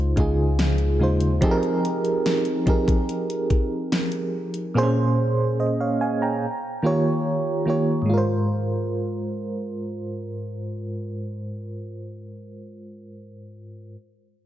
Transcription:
Already playing: C#2 C#3 G#3 D#4 F4 C5
0.16 C#2 C#3 G#3 D#4 F4 G#4, kick, closed hi-hat
0.59 snare, closed hi-hat
0.78 closed hi-hat
1.00 D#2 C#3 G#3 D#4 F4 C5
1.20 closed hi-hat
1.41 F3 C4 D#4 G4 G#4 A4, kick, closed hi-hat
1.51 A#4
1.63 closed hi-hat
1.85 closed hi-hat
2.05 closed hi-hat
2.26 snare, closed hi-hat
2.45 closed hi-hat
2.66 F3 C4 D#4 G4 G#4 A#4, kick, closed hi-hat
2.88 kick, closed hi-hat
3.09 closed hi-hat
3.30 closed hi-hat
3.50 kick, closed hi-hat
3.92 snare, closed hi-hat
4.12 closed hi-hat
4.54 closed hi-hat
4.74 A#2 A#3 C4 G#4 C5
4.83 C#4
5.60 C5 D#5
5.80 C#5 F5
6.01 F5 G#5
6.22 G5 A#5
6.82 D#3 A#3 F4 G4 C#5
7.66 D#3 A#3 F4 G4
7.70 C#5
8.02 G#2 G#3
8.10 F4
8.14 A#4 C5

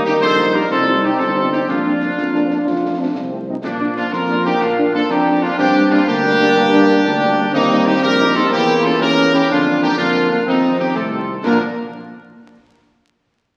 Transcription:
Already playing: D#2 G3 A#3 D#4
0.05 G3 A#3 D#4 G4, snare
0.22 A#1 A4 C5, concert bass drum, snare
0.38 G3 A#3 D#4, snare
0.54 G3 A#3 D#4 G4 A#4, snare
0.70 C2 C4 F4 A4, concert bass drum, snare
0.88 G3 C4 D#4
1.02 G3 C4 D#4 G4
1.18 G1 F4 A4, concert bass drum, snare
1.36 G3 C4 D#4
1.52 G3 C4 D#4 G4, snare
1.68 F2 A#3 D4 F4, concert bass drum, snare
1.85 F3 A#3 D4
2.00 F3 A#3 D4, snare
2.18 F2 A#3, concert bass drum, snare
2.33 F3 A#3 D4, snare
2.49 F3 A#3 D4, snare
2.66 F2 F4, concert bass drum, snare
2.83 F3 A3 C4
2.98 F3 A3 C4 D4
3.15 C2 C4, concert bass drum, snare
3.32 F3 A3 C4
3.47 F3 A3 C4 D#4
3.63 A#2 F3 A#3 D4, concert bass drum, snare, crash
3.80 F3 A#3 D4
3.96 F3 A#3 D4 F4, snare
4.12 F2 A#3 F4 A#4, concert bass drum, snare
4.29 F3 A#3 D4, snare
4.45 F3 A#3 D4 D#4 G4, snare
4.61 A#2 D4 F4, concert bass drum, snare
4.78 F3 A#3 D4
4.93 F3 A#3 D4 F4 A4
5.09 F2 D4 D#4 G4, concert bass drum, snare
5.27 F3 A#3 D4
5.41 F3 A#3 D4 F4, snare
5.58 G2 G3 A#3 C4 D4 G4, concert bass drum, snare
5.75 G3 A#3 D4
5.91 G3 A#3 D4 F4, snare
6.06 D2 A#3 D4 G4, concert bass drum, snare
6.24 G3 A#3 D4, snare
6.40 G3 A#3 D4, snare
6.56 G2, concert bass drum, snare
6.73 G3 A#3 D4
6.89 G3 A#3 D4
7.05 D2 D4, concert bass drum, snare
7.21 G3 A#3 D4
7.38 G3 A#3 D4, snare
7.52 D#2 G3 A#3 C4 D#4, concert bass drum, snare, crash
7.71 G3 A#3 D#4
7.86 G3 A#3 D#4 G4, snare
8.03 A#1 G4 A#4, concert bass drum, snare
8.19 G3 A#3 D#4, snare
8.35 G3 A#3 D#4 F4 A4, snare
8.51 E2 E3 A#3 E4 G4, concert bass drum, snare
8.68 E3 A#3 C#4
8.83 E3 A#3 C#4 F4 A4
9.00 E2 C#4 G4 A#4, concert bass drum, snare
9.17 E3 A#3 C#4
9.33 E3 A#3 C#4 E4 G4, snare
9.49 F2 D3 A#3 D4 F4, concert bass drum, snare
9.66 D3 F3 A#3
9.81 D3 F3 A#3 D#4 G4, snare
9.97 F2 A#3 D4 F4, concert bass drum, snare
10.15 D3 F3 A#3, snare
10.30 D3 F3 A#3 D4 F4, snare
10.45 F2 D#3 C4 D#4, concert bass drum, snare
10.64 D#3 F3 C4
10.79 D#3 F3 C4 D#4 G4
10.94 C2 A3 F4 A4, concert bass drum, snare
11.12 D#3 F3 C4
11.29 D#3 F3 C4
11.43 A#2 D3 F3 A#3 D4 A#4, concert bass drum, snare, crash

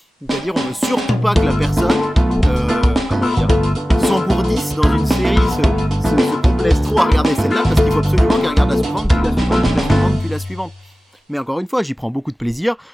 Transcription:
0.29 snare
0.56 snare
0.83 snare
0.97 snare
1.09 mid tom
1.35 G1 A3 B3 F4 A4, kick, closed hi-hat
1.50 closed hi-hat
1.62 G2 D3, muted clean electric guitar stroke, closed hi-hat
1.77 A#1 A3 B3 F4 A4, closed hi-hat
1.89 G2 D3 B3 F4 A4, snare
2.03 closed hi-hat
2.16 B1 A3 B3 F4, muted clean electric guitar stroke, kick, closed hi-hat
2.30 B3 F4 A4, closed hi-hat
2.42 D2 G2 D3, muted clean electric guitar stroke, kick, closed hi-hat
2.56 muted clean electric guitar stroke, closed hi-hat
2.68 A3 B3 F4 A4, closed hi-hat
2.83 B3 F4, muted clean electric guitar stroke, kick, closed hi-hat
2.95 muted clean electric guitar stroke, snare
3.10 G2 A3 B3 F4, muted clean electric guitar stroke, closed hi-hat
3.22 B3 F4 A4, open hi-hat
3.36 G#1 G2 D3, muted clean electric guitar stroke, closed hi-hat
3.48 G1 A3 B3 F4 A4, kick, closed hi-hat
3.63 closed hi-hat
3.75 G2 D3, muted clean electric guitar stroke, closed hi-hat
3.90 A#1 A3 B3 F4 A4, kick, closed hi-hat
4.02 G2 D3 B3 F4 A4, snare
4.17 closed hi-hat
4.29 B1 A3 B3 F4, muted clean electric guitar stroke, closed hi-hat
4.44 B3 F4 A4, closed hi-hat
4.56 G2 D3, muted clean electric guitar stroke, closed hi-hat
4.70 muted clean electric guitar stroke, muted slap bass stroke, closed hi-hat
4.82 D2 A3 B3 F4 A4, kick, closed hi-hat
4.97 B3 F4, muted clean electric guitar stroke, closed hi-hat
5.09 B1, muted clean electric guitar stroke, snare
5.24 A3 B3 F4, muted clean electric guitar stroke, closed hi-hat
5.36 A#1 B3 F4 A4, kick, open hi-hat
5.51 G2 D3, muted clean electric guitar stroke, closed hi-hat
5.63 G1 A3 B3 F4 A4, kick, closed hi-hat
5.78 closed hi-hat
5.90 G2 D3, muted clean electric guitar stroke, closed hi-hat
6.04 A#1 A3 B3 F4 A4, closed hi-hat
6.17 G2 D3 B3 F4 A4, snare
6.32 closed hi-hat
6.44 B1 A3 B3 F4, muted clean electric guitar stroke, kick, closed hi-hat
6.58 B3 F4 A4, closed hi-hat
6.70 D2 G2 D3, muted clean electric guitar stroke, kick, closed hi-hat
6.85 muted clean electric guitar stroke, closed hi-hat
6.97 A3 B3 F4 A4, closed hi-hat
7.11 B3 F4, muted clean electric guitar stroke, kick, closed hi-hat
7.25 muted clean electric guitar stroke, snare
7.38 G2 A3 B3 F4, muted clean electric guitar stroke, closed hi-hat
7.50 B3 F4 A4, open hi-hat
7.65 G#1 G2 D3, muted clean electric guitar stroke, snare, closed hi-hat
7.77 G1 A3 B3 F4 A4, kick, closed hi-hat
7.91 closed hi-hat
8.03 G2 D3, muted clean electric guitar stroke, closed hi-hat
8.18 A#1 A3 B3 F4 A4, kick, closed hi-hat
8.30 G2 D3 B3 F4 A4, snare
8.44 closed hi-hat
8.57 B1 A3 B3 F4, muted clean electric guitar stroke, kick, closed hi-hat
8.71 B3 F4 A4, closed hi-hat
8.82 G2 D3, muted clean electric guitar stroke, closed hi-hat
8.96 muted clean electric guitar stroke, muted slap bass stroke, closed hi-hat
9.10 D2 A3 B3 F4 A4, kick, closed hi-hat
9.24 B3 F4, muted clean electric guitar stroke, closed hi-hat
9.37 B1, muted clean electric guitar stroke, snare
9.51 A3 B3 F4 A4, snare
9.63 A#1, snare
9.77 G2 D3, muted clean electric guitar stroke, snare
9.90 G1 A3 B3 F4 A4, snare, floor tom, open hi-hat

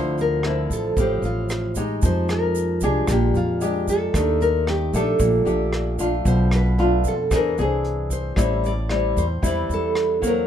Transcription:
Already playing: D2 D3 F3 C4 E4 C5
0.18 A#4, closed hi-hat, shaker
0.43 F3 C4 E4, cross-stick, closed hi-hat
0.70 A1 A4, kick, closed hi-hat, shaker
0.97 A1 A2 F3 C4 G4, kick, closed hi-hat, shaker
1.22 A1 F4, closed hi-hat, shaker
1.49 cross-stick, closed hi-hat, shaker
1.75 G#3 D#4 G4, kick, closed hi-hat, shaker
2.02 F2 F3 C5, kick, closed hi-hat, shaker
2.29 A#4, cross-stick, closed hi-hat, shaker
2.55 closed hi-hat, shaker
2.81 C2 G#3 D4 G4 G#4, kick, closed hi-hat, shaker
3.07 A#1 A#2, kick, cross-stick, closed hi-hat, shaker
3.12 G4
3.34 F2 F4, closed hi-hat, shaker
3.61 G#3 D4 G4, closed hi-hat, shaker
3.88 A4, kick, closed hi-hat, shaker
4.14 D#2 D#3 A3 D4 G4, kick, cross-stick, closed hi-hat, shaker
4.40 A#4, closed hi-hat, shaker
4.67 G4, cross-stick, closed hi-hat
4.93 A#1 A3 D4 G4 A4, kick, closed hi-hat, shaker
5.19 A#1 A#2, kick, closed hi-hat, shaker
5.45 A#1 A3 D4 G4, closed hi-hat, shaker
5.73 cross-stick, closed hi-hat
5.99 A3 D4 F4, kick, closed hi-hat, shaker
6.25 B1 B2 C5, kick, closed hi-hat, shaker
6.51 B4, cross-stick, closed hi-hat, shaker
6.78 A3 D4 F4, closed hi-hat
7.04 F2 A4, kick, closed hi-hat, shaker
7.31 E2 E3 C4 D4 G#4, kick, cross-stick, closed hi-hat, shaker
7.35 A#4
7.57 C2 C4 D4 G#4, closed hi-hat, shaker
7.84 closed hi-hat
8.10 C5, kick, closed hi-hat, shaker
8.36 A1 A2 G3 C4 E4, kick, cross-stick, closed hi-hat, shaker
8.63 D5, closed hi-hat, shaker
8.89 G3 C4 E4, cross-stick, closed hi-hat
9.16 E2 C5, kick, closed hi-hat, shaker
9.42 E2 E3 G3 C4 E4, kick, closed hi-hat, shaker
9.46 D5
9.69 E2, closed hi-hat, shaker
9.74 A4
9.95 cross-stick, closed hi-hat
10.22 F#3 A#3 C4, kick, closed hi-hat, shaker
10.27 A#4

